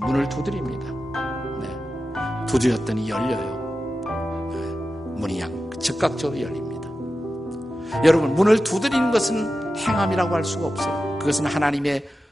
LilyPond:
\new Staff \with { instrumentName = "Grand piano" } { \time 4/4 \key e \minor \tempo 4 = 62 << { <c'' fis'' a'' c'''>4 <g'' c''' e''' g'''>4 <fis'' b'' d''' fis'''>4 <e'' a'' c''' e'''>4 | <d'' g'' b'' d'''>2.~ <d'' g'' b'' d'''>8 r8 | <bes' e'' g'' bes''>4 <f'' bes'' d''' f'''>4 <e'' a'' c''' e'''>4 <d'' g'' bes'' d'''>4 | } \\ { c,16 e'16 g'16 e'16 c'16 g'16 c'16 e'16 a,,16 e'16 g'16 e'16 c'16 g'16 c'16 e'16 | e,16 e'16 g'16 e'16 b16 g'16 b16 e'16 b,16 e'16 g'16 e'16 b16 g'16 b16 e'16 | bes,16 f'16 g'16 f'16 d'16 g'16 d'16 f'16 g,16 f'16 g'16 f'16 d'16 g'16 d'16 f'16 | } >> }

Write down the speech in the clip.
문을 두드립니다. 네. 두드렸더니 열려요. 네. 문이 양 즉각적으로 열립니다. 여러분, 문을 두드리는 것은 행함이라고 할 수가 없어요. 그것은 하나님의